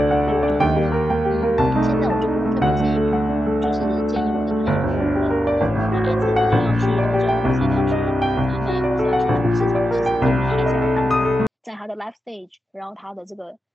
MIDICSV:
0, 0, Header, 1, 2, 480
1, 0, Start_track
1, 0, Key_signature, -2, "minor"
1, 0, Tempo, 655738
1, 439, Time_signature, 6, 3, 24, 8
1, 1412, Tempo, 682594
1, 3332, Tempo, 620476
1, 6692, Tempo, 598205
1, 8670, End_track
2, 0, Start_track
2, 0, Title_t, "Grand piano"
2, 0, Program_c, 0, 0
2, 0, Control_c, 0, 64, 127
2, 0, Note_on_c, 0, 38, 72
2, 0, Note_on_c, 0, 62, 60
2, 0, Note_on_c, 0, 69, 66
2, 0, Note_on_c, 0, 74, 61
2, 0, Note_on_c, 0, 78, 84
2, 79, Note_off_c, 0, 62, 0
2, 79, Note_on_c, 0, 62, 54
2, 81, Note_off_c, 0, 78, 0
2, 81, Note_on_c, 0, 78, 60
2, 160, Note_off_c, 0, 74, 0
2, 204, Note_off_c, 0, 69, 0
2, 204, Note_on_c, 0, 69, 61
2, 269, Note_off_c, 0, 62, 0
2, 270, Note_off_c, 0, 78, 0
2, 313, Note_on_c, 0, 62, 50
2, 314, Note_on_c, 0, 74, 64
2, 392, Note_off_c, 0, 69, 0
2, 424, Note_off_c, 0, 38, 0
2, 436, Note_off_c, 0, 62, 0
2, 436, Note_off_c, 0, 74, 0
2, 438, Note_on_c, 0, 39, 69
2, 441, Note_on_c, 0, 79, 84
2, 451, Control_c, 0, 64, 0
2, 555, Note_on_c, 0, 67, 57
2, 556, Note_on_c, 0, 58, 50
2, 581, Control_c, 0, 64, 127
2, 632, Note_off_c, 0, 79, 0
2, 673, Note_on_c, 0, 70, 59
2, 750, Note_off_c, 0, 58, 0
2, 750, Note_off_c, 0, 67, 0
2, 805, Note_on_c, 0, 58, 52
2, 805, Note_on_c, 0, 79, 59
2, 870, Note_off_c, 0, 70, 0
2, 916, Note_on_c, 0, 67, 57
2, 998, Note_off_c, 0, 58, 0
2, 998, Note_off_c, 0, 79, 0
2, 1043, Note_on_c, 0, 70, 53
2, 1044, Note_on_c, 0, 58, 47
2, 1115, Note_off_c, 0, 67, 0
2, 1145, Note_off_c, 0, 39, 0
2, 1157, Note_on_c, 0, 81, 76
2, 1159, Note_on_c, 0, 36, 67
2, 1167, Note_off_c, 0, 58, 0
2, 1167, Note_off_c, 0, 70, 0
2, 1183, Control_c, 0, 64, 0
2, 1285, Note_on_c, 0, 63, 62
2, 1286, Note_on_c, 0, 57, 58
2, 1308, Control_c, 0, 64, 127
2, 1358, Note_off_c, 0, 81, 0
2, 1414, Note_on_c, 0, 69, 61
2, 1480, Note_off_c, 0, 63, 0
2, 1481, Note_off_c, 0, 57, 0
2, 1531, Note_on_c, 0, 57, 49
2, 1533, Note_on_c, 0, 81, 55
2, 1602, Note_off_c, 0, 69, 0
2, 1660, Note_on_c, 0, 63, 47
2, 1722, Note_off_c, 0, 57, 0
2, 1722, Note_off_c, 0, 81, 0
2, 1779, Note_on_c, 0, 69, 47
2, 1782, Note_on_c, 0, 57, 47
2, 1848, Note_off_c, 0, 63, 0
2, 1866, Note_off_c, 0, 36, 0
2, 1894, Note_on_c, 0, 38, 62
2, 1896, Note_off_c, 0, 69, 0
2, 1897, Note_on_c, 0, 78, 74
2, 1898, Note_off_c, 0, 57, 0
2, 1906, Control_c, 0, 64, 0
2, 2018, Note_on_c, 0, 62, 43
2, 2020, Note_on_c, 0, 57, 49
2, 2047, Control_c, 0, 64, 127
2, 2088, Note_off_c, 0, 78, 0
2, 2137, Note_on_c, 0, 69, 57
2, 2207, Note_off_c, 0, 62, 0
2, 2208, Note_off_c, 0, 57, 0
2, 2253, Note_on_c, 0, 57, 46
2, 2256, Note_on_c, 0, 78, 53
2, 2325, Note_off_c, 0, 69, 0
2, 2369, Note_on_c, 0, 62, 52
2, 2441, Note_off_c, 0, 57, 0
2, 2442, Note_off_c, 0, 78, 0
2, 2491, Note_on_c, 0, 57, 44
2, 2492, Note_on_c, 0, 69, 47
2, 2558, Note_off_c, 0, 62, 0
2, 2611, Note_on_c, 0, 62, 45
2, 2614, Note_on_c, 0, 78, 52
2, 2679, Note_off_c, 0, 57, 0
2, 2679, Note_off_c, 0, 69, 0
2, 2724, Note_off_c, 0, 62, 0
2, 2732, Note_on_c, 0, 57, 48
2, 2735, Note_on_c, 0, 62, 52
2, 2802, Note_off_c, 0, 78, 0
2, 2852, Note_on_c, 0, 69, 56
2, 2924, Note_off_c, 0, 57, 0
2, 2925, Note_off_c, 0, 62, 0
2, 2980, Note_on_c, 0, 57, 45
2, 2982, Note_on_c, 0, 78, 53
2, 3046, Note_off_c, 0, 69, 0
2, 3111, Note_on_c, 0, 62, 47
2, 3172, Note_off_c, 0, 57, 0
2, 3173, Note_off_c, 0, 78, 0
2, 3225, Note_on_c, 0, 69, 45
2, 3228, Note_on_c, 0, 57, 48
2, 3294, Note_off_c, 0, 62, 0
2, 3304, Note_off_c, 0, 38, 0
2, 3337, Note_off_c, 0, 69, 0
2, 3338, Note_off_c, 0, 57, 0
2, 3340, Note_on_c, 0, 31, 77
2, 3346, Control_c, 0, 64, 0
2, 3467, Note_on_c, 0, 38, 53
2, 3481, Control_c, 0, 64, 127
2, 3597, Note_on_c, 0, 62, 58
2, 3657, Note_off_c, 0, 38, 0
2, 3715, Note_on_c, 0, 67, 52
2, 3782, Note_off_c, 0, 62, 0
2, 3831, Note_on_c, 0, 70, 56
2, 3900, Note_off_c, 0, 67, 0
2, 3959, Note_on_c, 0, 74, 70
2, 4017, Note_off_c, 0, 70, 0
2, 4043, Note_off_c, 0, 31, 0
2, 4066, Note_on_c, 0, 33, 72
2, 4069, Note_off_c, 0, 74, 0
2, 4072, Control_c, 0, 64, 0
2, 4185, Note_on_c, 0, 45, 61
2, 4192, Control_c, 0, 64, 127
2, 4306, Note_on_c, 0, 66, 57
2, 4370, Note_off_c, 0, 45, 0
2, 4422, Note_on_c, 0, 72, 55
2, 4490, Note_off_c, 0, 66, 0
2, 4539, Note_on_c, 0, 69, 63
2, 4608, Note_off_c, 0, 72, 0
2, 4651, Note_on_c, 0, 78, 81
2, 4728, Note_off_c, 0, 69, 0
2, 4754, Note_off_c, 0, 33, 0
2, 4772, Note_off_c, 0, 78, 0
2, 4772, Note_on_c, 0, 34, 74
2, 4787, Control_c, 0, 64, 0
2, 4896, Note_on_c, 0, 46, 47
2, 4920, Control_c, 0, 64, 127
2, 5005, Note_on_c, 0, 67, 58
2, 5091, Note_off_c, 0, 46, 0
2, 5131, Note_on_c, 0, 74, 58
2, 5206, Note_off_c, 0, 67, 0
2, 5249, Note_on_c, 0, 67, 66
2, 5328, Note_off_c, 0, 74, 0
2, 5364, Note_on_c, 0, 79, 71
2, 5446, Note_off_c, 0, 67, 0
2, 5477, Note_off_c, 0, 34, 0
2, 5487, Note_on_c, 0, 36, 71
2, 5491, Note_off_c, 0, 79, 0
2, 5513, Control_c, 0, 64, 0
2, 5612, Note_on_c, 0, 43, 57
2, 5660, Control_c, 0, 64, 127
2, 5734, Note_on_c, 0, 67, 61
2, 5806, Note_off_c, 0, 43, 0
2, 5852, Note_on_c, 0, 75, 58
2, 5927, Note_off_c, 0, 67, 0
2, 5971, Note_on_c, 0, 67, 60
2, 6045, Note_off_c, 0, 75, 0
2, 6084, Note_on_c, 0, 79, 81
2, 6163, Note_off_c, 0, 67, 0
2, 6185, Note_off_c, 0, 36, 0
2, 6202, Note_on_c, 0, 36, 72
2, 6208, Note_off_c, 0, 79, 0
2, 6227, Control_c, 0, 64, 0
2, 6326, Note_on_c, 0, 48, 49
2, 6373, Control_c, 0, 64, 127
2, 6442, Note_on_c, 0, 66, 58
2, 6520, Note_off_c, 0, 48, 0
2, 6563, Note_on_c, 0, 74, 57
2, 6638, Note_off_c, 0, 66, 0
2, 6683, Note_on_c, 0, 69, 64
2, 6762, Note_off_c, 0, 74, 0
2, 6792, Note_on_c, 0, 78, 68
2, 6885, Note_off_c, 0, 69, 0
2, 6910, Note_off_c, 0, 36, 0
2, 6919, Note_on_c, 0, 34, 67
2, 6926, Note_off_c, 0, 78, 0
2, 6953, Control_c, 0, 64, 0
2, 7047, Note_on_c, 0, 46, 57
2, 7082, Control_c, 0, 64, 127
2, 7171, Note_on_c, 0, 67, 66
2, 7246, Note_off_c, 0, 46, 0
2, 7292, Note_on_c, 0, 74, 54
2, 7369, Note_off_c, 0, 67, 0
2, 7418, Note_on_c, 0, 70, 59
2, 7490, Note_off_c, 0, 74, 0
2, 7540, Note_on_c, 0, 79, 77
2, 7614, Note_off_c, 0, 70, 0
2, 7633, Note_off_c, 0, 34, 0
2, 7663, Note_off_c, 0, 79, 0
2, 7666, Note_on_c, 0, 36, 82
2, 7679, Control_c, 0, 64, 0
2, 7783, Note_on_c, 0, 48, 56
2, 7827, Control_c, 0, 64, 127
2, 7904, Note_on_c, 0, 69, 59
2, 7977, Note_off_c, 0, 48, 0
2, 8022, Note_on_c, 0, 75, 57
2, 8096, Note_off_c, 0, 69, 0
2, 8150, Note_on_c, 0, 69, 70
2, 8214, Note_off_c, 0, 75, 0
2, 8266, Note_on_c, 0, 81, 56
2, 8335, Note_off_c, 0, 69, 0
2, 8380, Note_on_c, 0, 87, 89
2, 8451, Note_off_c, 0, 81, 0
2, 8495, Note_on_c, 0, 69, 67
2, 8566, Note_off_c, 0, 87, 0
2, 8612, Note_on_c, 0, 57, 65
2, 8670, Note_off_c, 0, 36, 0
2, 8670, Note_off_c, 0, 57, 0
2, 8670, Note_off_c, 0, 69, 0
2, 8670, End_track
0, 0, End_of_file